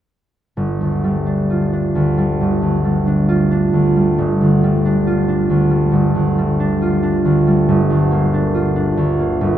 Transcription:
0.57 2.40 G1 soft
0.81 1.94 D2 soft
1.04 2.17 G3 soft
1.26 1.72 D4 soft
1.50 3.27 F4 soft
1.73 3.06 D4 soft
1.95 2.61 D2 soft
2.18 2.83 G3 soft
2.41 4.17 G1 soft
2.62 3.72 D2 soft
2.84 3.95 G3 soft
3.07 3.50 D4 soft
3.29 5.06 F4 soft
3.51 4.84 D4 soft
3.73 4.22 D2 soft
3.96 4.62 G3 soft
4.18 5.90 G1 soft
4.41 5.49 D2 soft
4.63 5.69 G3 soft
4.85 5.27 D4 soft
5.07 6.80 F4 soft
5.28 6.59 D4 soft
5.50 6.14 D2 soft
5.70 6.37 G3 soft
5.92 7.67 G1 soft
6.15 7.24 D2 soft
6.38 7.46 G3 soft
6.60 7.02 D4 soft
6.82 8.53 F4 soft
7.03 8.32 D4 soft
7.25 7.72 D2 soft
7.47 9.57 G3 soft
7.69 9.40 G1 soft
7.90 8.96 D2 soft
8.11 9.18 A#3 soft
8.34 8.74 D4 soft
8.54 9.57 F4 soft
8.76 9.57 D4 soft
8.97 9.57 D2 soft
9.19 9.57 A#3 soft
9.41 9.57 G1 soft

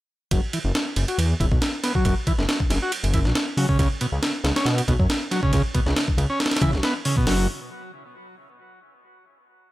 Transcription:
0.31 0.39 F#1 loud
0.31 0.41 F#3 medium
0.31 kick loud
0.31 ride medium
0.53 0.59 E3 medium
0.53 ride medium
0.64 0.72 F#1 medium
0.75 snare loud
0.75 ride medium
0.96 1.05 F#1 medium
0.96 ride medium
1.08 1.18 F#4 medium
1.08 ride soft
1.18 1.34 E2 medium
1.18 ride medium
1.40 1.48 E1 medium
1.40 1.46 E3 medium
1.40 kick medium
1.40 ride medium
1.52 1.59 B1 medium
1.52 kick medium
1.62 snare loud
1.62 ride medium
1.83 1.93 B3 medium
1.83 snare soft
1.83 ride medium
1.95 2.04 F#3 medium
1.95 kick medium
2.05 2.13 F#1 medium
2.05 2.15 F#3 medium
2.05 kick loud
2.05 ride medium
2.27 2.33 E3 medium
2.27 kick medium
2.27 ride medium
2.38 2.46 F#1 medium
2.38 snare soft
2.49 snare loud
2.49 ride medium
2.60 kick medium
2.70 2.78 F#1 medium
2.70 snare soft
2.70 ride medium
2.82 2.92 F#4 medium
2.92 ride medium
3.04 3.27 F#1 loud
3.04 ride soft
3.14 3.19 E3 medium
3.14 kick medium
3.14 ride medium
3.25 3.33 B1 loud
3.25 snare soft
3.35 snare loud
3.35 ride medium
3.57 3.65 C#3 medium
3.57 3.67 F#3 medium
3.57 open hi-hat medium
3.69 3.78 C#3 medium
3.69 kick medium
3.79 3.87 C#2 loud
3.79 3.88 C#3 medium
3.79 kick loud
3.79 ride medium
4.01 4.07 B2 medium
4.01 ride medium
4.12 4.19 C#2 medium
4.23 snare loud
4.23 ride medium
4.44 4.52 C#2 loud
4.44 snare loud
4.44 ride medium
4.56 4.66 C#4 medium
4.56 snare medium
4.56 ride medium
4.65 4.82 B2 medium
4.65 snare loud
4.65 ride medium
4.78 ride medium
4.88 4.96 B1 loud
4.88 4.93 B2 medium
4.88 kick medium
4.88 ride medium
4.99 5.07 F#2 medium
4.99 kick medium
5.10 snare loud
5.10 ride medium
5.31 5.41 F#3 medium
5.31 snare soft
5.31 ride medium
5.43 5.52 C#3 medium
5.43 kick medium
5.53 5.61 C#2 loud
5.53 5.62 C#3 loud
5.53 kick loud
5.53 ride medium
5.74 5.80 B2 medium
5.74 kick medium
5.74 ride medium
5.86 5.93 C#2 medium
5.86 snare medium
5.96 snare loud
5.96 ride medium
6.08 kick medium
6.18 6.26 C#2 loud
6.18 ride medium
6.30 6.39 C#4 medium
6.40 snare medium
6.40 ride medium
6.46 snare medium
6.46 ride medium
6.51 snare medium
6.51 ride medium
6.56 snare medium
6.56 ride medium
6.61 6.74 C#3 loud
6.61 6.71 E3 loud
6.61 kick loud
6.61 ride medium
6.73 6.80 B1 medium
6.73 snare soft
6.83 6.94 B3 medium
6.83 snare loud
6.83 ride medium
7.05 7.16 C#3 medium
7.05 open hi-hat medium
7.17 7.26 B2 medium
7.17 kick loud
7.27 7.47 F#1 loud
7.27 7.47 F#3 medium
7.27 snare loud
7.27 open hi-hat medium

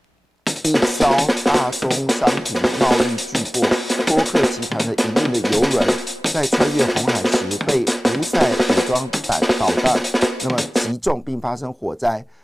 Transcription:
0.47 kick medium
0.47 closed hi-hat medium
0.56 closed hi-hat soft
0.64 closed hi-hat medium
0.74 snare soft
0.82 snare loud
0.82 open hi-hat medium
1.00 snare soft
1.00 closed hi-hat medium
1.10 snare soft
1.18 kick loud
1.18 closed hi-hat medium
1.29 snare medium
1.37 closed hi-hat medium
1.46 snare soft
1.54 snare loud
1.54 closed hi-hat medium
1.72 closed hi-hat medium
1.82 kick medium
1.91 kick loud
1.91 closed hi-hat medium
2.09 snare soft
2.09 closed hi-hat medium
2.27 snare loud
2.27 closed hi-hat medium
2.37 kick medium
2.45 closed hi-hat medium
2.55 snare soft
2.64 snare loud
2.64 open hi-hat medium
2.73 snare soft
2.81 snare medium
2.81 open hi-hat medium
2.91 snare medium
2.91 open hi-hat medium
2.99 snare loud
2.99 closed hi-hat medium
3.08 closed hi-hat soft
3.18 closed hi-hat medium
3.35 kick medium
3.35 closed hi-hat medium
3.45 closed hi-hat soft
3.54 closed hi-hat medium
3.62 snare soft
3.71 snare loud
3.71 open hi-hat medium
3.89 snare soft
3.89 closed hi-hat medium
3.99 snare soft
4.07 kick loud
4.07 closed hi-hat medium
4.17 snare soft
4.26 closed hi-hat medium
4.35 snare soft
4.43 snare loud
4.43 closed hi-hat medium
4.62 closed hi-hat medium
4.72 kick medium
4.79 kick loud
4.79 closed hi-hat medium
4.98 snare medium
4.98 closed hi-hat medium
5.16 snare loud
5.16 closed hi-hat medium
5.25 kick medium
5.34 closed hi-hat medium
5.44 snare soft
5.52 kick loud
5.52 closed hi-hat medium
5.62 snare soft
5.71 closed hi-hat medium
5.80 snare soft
5.88 snare loud
5.88 closed hi-hat medium
5.98 closed hi-hat soft
6.07 closed hi-hat medium
6.24 kick loud
6.24 closed hi-hat medium
6.35 closed hi-hat soft
6.43 closed hi-hat medium
6.53 snare soft
6.60 snare loud
6.60 open hi-hat medium
6.79 snare soft
6.79 closed hi-hat medium
6.88 snare soft
6.96 kick medium
6.96 closed hi-hat medium
7.08 snare medium
7.15 closed hi-hat medium
7.24 snare soft
7.32 snare loud
7.32 closed hi-hat medium
7.51 closed hi-hat medium
7.61 kick medium
7.69 kick loud
7.69 closed hi-hat medium
7.87 snare soft
7.87 closed hi-hat medium
8.05 snare loud
8.05 closed hi-hat medium
8.15 kick medium
8.22 closed hi-hat medium
8.33 snare soft
8.41 snare medium
8.41 open hi-hat medium
8.51 snare soft
8.59 snare medium
8.59 open hi-hat medium
8.69 snare loud
8.69 open hi-hat medium
8.77 snare loud
8.77 closed hi-hat medium
8.86 closed hi-hat soft
8.95 closed hi-hat medium
9.13 kick loud
9.13 closed hi-hat medium
9.24 closed hi-hat soft
9.32 closed hi-hat medium
9.42 snare soft
9.49 snare loud
9.49 open hi-hat medium
9.67 snare soft
9.67 closed hi-hat medium
9.77 snare soft
9.86 kick loud
9.86 closed hi-hat medium
9.95 snare soft
10.04 closed hi-hat medium
10.14 snare soft
10.21 snare loud
10.21 closed hi-hat medium
10.40 closed hi-hat medium
10.50 kick medium
10.58 kick loud
10.58 closed hi-hat medium
10.76 snare soft
10.76 closed hi-hat medium

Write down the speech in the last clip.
一艘大宗商品贸易巨擘托克集团的营运的游轮，在穿越红海时被胡塞武装弹导弹那么击中并发生火灾。